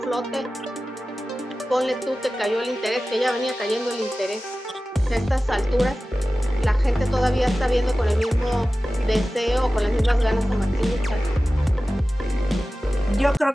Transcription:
0.00 4.50 A#3 medium
0.00 0.12 D4 medium
0.00 4.50 G4 medium
0.00 1.57 A4 medium
0.00 cross-stick soft
0.00 riser medium
0.13 0.22 D4 medium
0.13 closed hi-hat medium
0.24 0.32 A#4 loud
0.34 0.43 D4 medium
0.34 closed hi-hat medium
0.45 0.53 D4 medium
0.45 cross-stick soft
0.55 0.64 D4 medium
0.55 open hi-hat medium
0.66 0.74 D5 medium
0.76 0.85 D4 medium
0.76 closed hi-hat medium
0.87 0.95 D4 medium
0.97 closed hi-hat soft
1.08 1.16 D4 medium
1.18 1.27 D4 medium
1.18 closed hi-hat medium
1.29 1.37 C5 loud
1.39 1.48 D4 medium
1.39 closed hi-hat medium
1.50 1.58 D4 medium
1.60 4.51 A#4 medium
1.60 1.69 D5 medium
1.60 closed hi-hat medium
1.71 1.79 G4 medium
1.81 1.90 G4 medium
1.81 closed hi-hat medium
1.92 2.00 D5 loud
2.02 2.11 G4 medium
2.02 closed hi-hat medium
2.13 2.21 G4 medium
2.23 2.32 G4 medium
2.23 open hi-hat medium
2.34 2.42 F#5 medium
2.44 2.53 G4 medium
2.44 closed hi-hat medium
2.55 2.63 G4 medium
2.65 closed hi-hat medium
2.76 2.84 G4 medium
2.86 2.95 G4 medium
2.86 closed hi-hat medium
2.97 3.05 D5 medium
3.07 3.16 G4 medium
3.07 closed hi-hat medium
3.18 3.26 G4 medium
3.28 3.37 D5 loud
3.28 closed hi-hat medium
3.39 3.47 G4 medium
3.49 3.58 G4 medium
3.49 closed hi-hat medium
3.60 3.68 D5 loud
3.70 3.79 G4 medium
3.70 closed hi-hat medium
3.81 3.89 G4 medium
3.91 4.00 G4 medium
3.91 open hi-hat medium
4.02 4.10 C5 loud
4.12 4.21 G4 medium
4.12 closed hi-hat medium
4.23 4.31 G4 medium
4.33 closed hi-hat medium
4.44 4.52 G4 medium
4.54 4.63 G4 medium
4.65 4.73 A4 medium
4.75 4.84 G4 medium
4.86 4.94 G4 medium
4.95 5.15 G1 loud
4.95 13.37 A#3 medium
4.95 13.37 G4 medium
4.95 11.65 A4 medium
4.95 kick loud
4.95 closed hi-hat medium
4.95 crash loud
5.07 cross-stick medium
5.17 5.26 G1 loud
5.17 closed hi-hat medium
5.28 kick medium
5.38 closed hi-hat medium
5.49 5.89 G1 medium
5.49 cross-stick medium
5.59 open hi-hat medium
5.80 snare loud
5.80 closed hi-hat medium
6.00 closed hi-hat medium
6.12 6.94 G1 medium
6.21 closed hi-hat medium
6.42 open hi-hat medium
6.63 kick loud
6.63 closed hi-hat medium
6.75 cross-stick medium
6.84 closed hi-hat medium
6.96 7.36 G1 medium
7.05 closed hi-hat medium
7.16 cross-stick medium
7.26 open hi-hat medium
7.37 7.99 G1 loud
7.47 snare loud
7.47 closed hi-hat medium
7.68 closed hi-hat medium
7.89 closed hi-hat medium
8.00 8.20 D2 loud
8.10 open hi-hat medium
8.21 zap medium
8.31 8.51 G1 medium
8.31 kick loud
8.31 closed hi-hat medium
8.42 cross-stick medium
8.52 8.62 G1 loud
8.52 closed hi-hat medium
8.63 kick medium
8.73 closed hi-hat medium
8.84 9.24 G1 loud
8.84 cross-stick medium
8.94 open hi-hat medium
9.15 snare loud
9.15 closed hi-hat medium
9.36 closed hi-hat medium
9.47 10.29 G1 medium
9.57 closed hi-hat medium
9.78 open hi-hat medium
9.99 kick loud
9.99 closed hi-hat medium
10.10 cross-stick medium
10.20 closed hi-hat medium
10.31 10.71 G1 loud
10.41 closed hi-hat medium
10.52 cross-stick medium
10.62 open hi-hat medium
10.73 10.92 G1 loud
10.83 snare loud
10.83 closed hi-hat medium
10.94 11.34 G1 loud
11.04 closed hi-hat medium
11.04 zap medium
11.25 closed hi-hat medium
11.36 11.65 D2 loud
11.36 kick medium
11.46 open hi-hat medium
11.67 11.86 G1 medium
11.67 13.37 C5 medium
11.67 kick loud
11.67 closed hi-hat medium
11.78 cross-stick medium
11.88 11.97 G1 medium
11.88 closed hi-hat medium
11.99 kick medium
12.09 closed hi-hat medium
12.20 12.60 G1 loud
12.20 cross-stick medium
12.30 open hi-hat medium
12.51 snare loud
12.51 closed hi-hat medium
12.72 closed hi-hat medium
12.83 13.37 G1 loud
12.93 closed hi-hat medium
13.14 open hi-hat medium

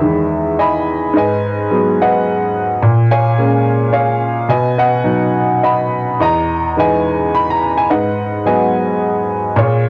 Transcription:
0.00 1.10 E2 medium
0.00 0.56 D#3 soft
0.00 0.56 E3 soft
0.00 0.56 G#3 soft
0.00 0.54 G#4 soft
0.00 0.54 B4 soft
0.00 0.61 E5 medium
0.59 1.11 D#5 medium
0.59 1.11 G#5 medium
0.59 1.17 B5 medium
1.13 2.78 G#2 medium
1.13 1.95 B4 medium
1.13 1.96 D#5 medium
1.18 2.03 G#5 medium
1.71 2.25 F#3 soft
1.71 2.25 G#3 soft
1.71 2.25 B3 soft
2.02 2.80 B4 medium
2.02 2.79 D#5 soft
2.02 2.52 F#5 medium
2.82 4.44 A#2 medium
3.11 3.89 C#5 medium
3.11 3.89 F5 medium
3.11 3.89 G#5 medium
3.38 3.91 G#3 soft
3.38 3.91 A#3 soft
3.38 3.91 C#4 soft
3.93 4.45 G#4 soft
3.93 4.44 C#5 soft
3.93 4.50 F5 medium
4.49 6.15 B2 medium
4.49 4.76 B4 medium
4.49 4.77 D#5 medium
4.49 4.77 G#5 medium
4.78 5.58 B4 medium
4.78 5.58 D#5 medium
4.78 5.62 F#5 medium
5.04 5.59 F#3 soft
5.04 5.59 B3 soft
5.04 5.59 D#4 soft
5.63 6.16 D#5 medium
5.63 6.16 F#5 medium
5.63 6.17 B5 medium
6.20 7.86 E2 medium
6.20 6.78 D#5 medium
6.20 6.80 A#5 medium
6.77 7.32 E3 soft
6.77 7.32 G#3 soft
6.77 7.32 D#4 soft
6.77 7.59 B4 medium
6.77 7.59 D#5 medium
6.77 7.37 G#5 medium
7.35 7.48 B5 medium
7.51 7.78 A#5 medium
7.78 7.90 G#5 medium
7.90 9.53 G#2 medium
7.90 8.46 B4 medium
7.90 8.46 D#5 medium
7.90 8.47 F#5 medium
8.46 8.99 F#3 soft
8.46 8.99 G#3 soft
8.46 9.00 B3 medium
8.46 9.26 B4 medium
8.46 9.26 D#5 soft
8.46 9.25 G#5 medium
9.56 9.89 A#2 medium
9.56 9.89 F4 medium
9.56 9.89 C#5 medium
9.61 9.89 G#4 medium

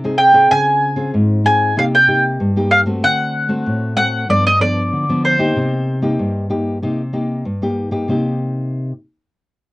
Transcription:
0.00 0.47 C3 medium
0.00 0.30 C4 medium
0.04 0.30 D#4 medium
0.04 0.31 G#4 medium
0.18 0.48 G5 medium
0.33 0.92 C4 medium
0.33 0.92 F4 medium
0.33 0.93 G#4 medium
0.51 1.11 C#3 medium
0.51 1.10 G#5 loud
0.96 1.39 C4 medium
0.96 1.39 F4 medium
0.96 1.40 G#4 medium
1.14 1.74 G#2 medium
1.44 1.72 C4 medium
1.44 1.72 F4 medium
1.44 1.72 G#4 medium
1.44 1.75 G#5 loud
1.77 2.37 C3 medium
1.77 1.96 A#3 medium
1.77 1.96 D#4 medium
1.77 1.96 G4 medium
1.77 1.84 F5 medium
1.95 2.23 G5 medium
2.07 2.50 A#3 medium
2.07 2.51 D#4 medium
2.07 2.51 G4 medium
2.40 3.00 G2 medium
2.56 2.83 A#3 medium
2.56 2.83 D#4 medium
2.56 2.83 G4 medium
2.71 2.80 F5 medium
2.86 3.45 A3 medium
2.86 3.45 C4 medium
2.86 3.45 F#4 medium
3.03 3.63 D3 medium
3.03 3.96 F#5 loud
3.49 3.92 A3 medium
3.49 3.93 C4 medium
3.49 3.93 F#4 medium
3.66 4.27 A2 medium
3.97 4.24 A3 medium
3.97 4.24 C4 medium
3.97 4.25 F#4 medium
3.97 4.27 F#5 loud
4.29 4.90 G2 medium
4.29 4.48 F3 medium
4.29 4.48 B3 medium
4.29 4.49 D4 medium
4.29 4.45 D5 medium
4.47 4.61 D#5 loud
4.60 5.03 F3 medium
4.60 5.03 B3 medium
4.60 5.04 D4 medium
4.60 5.24 D5 medium
4.93 5.53 D3 medium
5.09 5.36 F3 medium
5.09 5.36 B3 medium
5.09 5.36 D4 medium
5.25 7.42 C5 medium
5.38 5.98 A#3 medium
5.38 5.98 D#4 medium
5.38 5.98 G4 medium
5.56 6.16 C3 medium
6.02 6.45 A#3 medium
6.02 6.45 D#4 medium
6.02 6.46 G4 medium
6.19 6.79 G2 medium
6.50 6.77 A#3 medium
6.50 6.77 D#4 medium
6.50 6.77 G4 medium
6.82 7.43 C3 medium
6.82 7.01 A#3 medium
6.82 7.01 D#4 medium
6.82 7.02 G4 medium
7.13 7.43 A#3 medium
7.13 7.43 D#4 medium
7.13 7.44 G4 medium
7.45 8.06 G2 medium
7.62 7.88 A#3 medium
7.62 7.89 D#4 medium
7.62 7.89 G4 medium
7.91 8.08 A#3 medium
7.91 8.08 D#4 medium
7.91 8.09 G4 medium
8.08 8.91 C3 medium
8.08 8.91 A#3 medium
8.08 8.91 D#4 medium
8.08 8.91 G4 medium

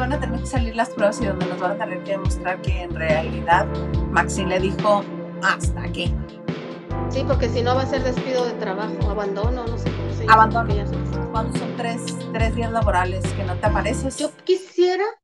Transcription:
0.00 0.45 C2 loud
0.00 0.53 C3 medium
0.00 0.53 A#3 medium
0.00 0.52 D4 medium
0.00 0.53 F4 medium
0.00 6.86 C5 medium
0.13 0.36 F3 medium
0.13 0.37 C4 medium
0.13 0.37 D4 medium
0.13 0.37 C5 medium
0.13 closed hi-hat medium
0.37 closed hi-hat soft
0.37 tambourine medium
0.56 6.86 D3 medium
0.56 13.62 F3 medium
0.56 6.86 A3 medium
0.56 6.86 E4 medium
0.56 kick loud
0.56 closed hi-hat medium
0.56 tambourine soft
0.79 closed hi-hat soft
0.79 tambourine soft
0.97 2.62 F3 medium
0.97 2.63 D4 medium
0.97 2.63 E4 medium
0.97 2.64 C5 medium
0.97 closed hi-hat medium
1.21 1.34 D2 loud
1.21 closed hi-hat soft
1.21 tambourine medium
1.41 snare loud
1.41 closed hi-hat medium
1.41 tambourine soft
1.64 closed hi-hat soft
1.64 tambourine soft
2.06 closed hi-hat soft
2.06 tambourine medium
2.25 kick loud
2.25 closed hi-hat medium
2.25 tambourine soft
2.48 closed hi-hat soft
2.48 tambourine soft
2.68 kick loud
2.68 closed hi-hat medium
2.91 3.41 D2 medium
2.91 closed hi-hat soft
2.91 tambourine medium
3.10 snare loud
3.10 closed hi-hat medium
3.10 tambourine soft
3.33 closed hi-hat soft
3.33 tambourine soft
3.51 4.47 D2 medium
3.51 4.31 F3 loud
3.51 4.32 D4 medium
3.51 4.32 E4 medium
3.51 4.32 A4 loud
3.51 closed hi-hat medium
3.75 closed hi-hat soft
3.75 tambourine medium
3.94 kick loud
3.94 closed hi-hat medium
3.94 tambourine soft
4.17 closed hi-hat soft
4.17 tambourine soft
4.35 6.00 F3 medium
4.35 6.01 D4 medium
4.35 6.01 E4 medium
4.35 6.02 C5 medium
4.35 closed hi-hat medium
4.59 4.72 D2 loud
4.59 closed hi-hat soft
4.59 tambourine medium
4.79 snare loud
4.79 closed hi-hat medium
4.79 tambourine soft
5.02 closed hi-hat soft
5.02 tambourine soft
5.44 closed hi-hat soft
5.44 tambourine medium
5.63 5.92 A1 medium
5.63 kick loud
5.63 closed hi-hat medium
5.63 tambourine soft
5.87 closed hi-hat soft
5.87 tambourine soft
6.06 6.20 D2 medium
6.06 kick loud
6.06 closed hi-hat medium
6.29 closed hi-hat soft
6.29 tambourine medium
6.48 snare loud
6.48 closed hi-hat medium
6.48 tambourine soft
6.71 closed hi-hat soft
6.71 tambourine soft
6.89 7.85 G1 medium
6.89 7.70 F3 medium
6.89 10.66 G3 medium
6.89 7.70 B3 medium
6.89 10.66 D4 medium
6.89 10.67 E4 medium
6.89 7.70 E4 medium
6.89 7.70 G4 loud
6.89 8.57 A4 medium
6.89 10.66 B4 loud
6.89 closed hi-hat medium
7.13 closed hi-hat soft
7.13 tambourine medium
7.32 kick loud
7.32 closed hi-hat medium
7.32 tambourine soft
7.55 closed hi-hat soft
7.55 tambourine soft
7.73 9.38 F3 medium
7.73 9.39 B3 medium
7.73 9.39 E4 medium
7.73 9.40 A4 medium
7.73 closed hi-hat medium
7.97 8.10 G1 loud
7.97 closed hi-hat soft
7.97 tambourine medium
8.17 snare loud
8.17 closed hi-hat medium
8.17 tambourine soft
8.40 closed hi-hat soft
8.40 tambourine soft
8.59 10.68 G4 medium
8.82 closed hi-hat soft
8.82 tambourine medium
9.01 kick loud
9.01 closed hi-hat medium
9.01 tambourine soft
9.24 closed hi-hat soft
9.24 tambourine soft
9.43 kick loud
9.43 closed hi-hat medium
9.67 10.28 G1 medium
9.67 closed hi-hat soft
9.67 tambourine medium
9.86 snare loud
9.86 closed hi-hat medium
9.86 tambourine soft
10.09 closed hi-hat soft
10.09 tambourine soft
10.28 11.23 C2 medium
10.28 11.08 F3 loud
10.28 11.08 C4 medium
10.28 11.08 D4 medium
10.28 11.08 A4 loud
10.28 closed hi-hat medium
10.51 closed hi-hat soft
10.51 tambourine medium
10.70 13.63 C3 medium
10.70 13.63 A#3 medium
10.70 13.63 D4 medium
10.70 13.63 C5 medium
10.70 kick loud
10.70 closed hi-hat medium
10.70 tambourine soft
10.93 snare soft
10.93 closed hi-hat soft
10.93 tambourine soft
11.11 12.76 F3 medium
11.11 12.77 C4 medium
11.11 12.77 D4 medium
11.11 12.78 A#4 medium
11.11 closed hi-hat medium
11.35 11.48 C2 loud
11.35 closed hi-hat soft
11.35 tambourine medium
11.55 snare loud
11.55 closed hi-hat medium
11.55 tambourine soft
11.78 closed hi-hat soft
11.78 tambourine soft
12.20 closed hi-hat soft
12.20 tambourine medium
12.39 12.68 G1 medium
12.39 kick loud
12.39 closed hi-hat loud
12.39 tambourine soft
12.62 closed hi-hat soft
12.62 tambourine soft
12.82 13.55 G1 medium
12.82 kick loud
12.82 closed hi-hat medium
13.05 closed hi-hat soft
13.05 tambourine medium
13.24 snare loud
13.24 closed hi-hat medium
13.24 tambourine soft
13.47 closed hi-hat soft
13.47 tambourine soft
13.64 14.05 D2 loud
13.64 14.05 D3 medium
13.64 13.97 F3 medium
13.64 14.05 F3 medium
13.64 14.05 A3 medium
13.64 13.98 D4 medium
13.64 14.05 E4 medium
13.64 13.98 E4 medium
13.64 14.05 C5 medium
13.64 kick loud
13.64 crash medium
13.68 13.99 C5 medium

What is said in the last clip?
van a tener que salir las pruebas y donde nos van a tener que demostrar que en realidad Maxine le dijo hasta aquí. Sí, porque si no va a ser despido de trabajo, abandono, no sé cómo se llama. Abandono. Cuando son tres, tres días laborales que no te apareces. Yo quisiera